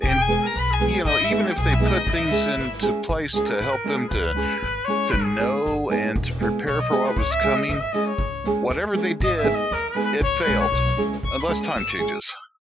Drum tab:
SD |--o-o-oo|--o-o-oo|-oo-ooo-|--o-o-o-|
BD |o-------|o-------|o-------|o-------|

SD |--o-o-o-|--o-o-o-|-oo-o-oo|--o-o-o-|
BD |o-------|o-------|o-------|o-------|

SD |--o-o-o-|--o-o-o-|-ooooooo|-oooo-o-|
BD |o-------|o-------|o-------|o-------|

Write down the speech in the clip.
And you know, even if they put things into place to help them to to know and to prepare for what was coming, whatever they did, it failed, unless time changes.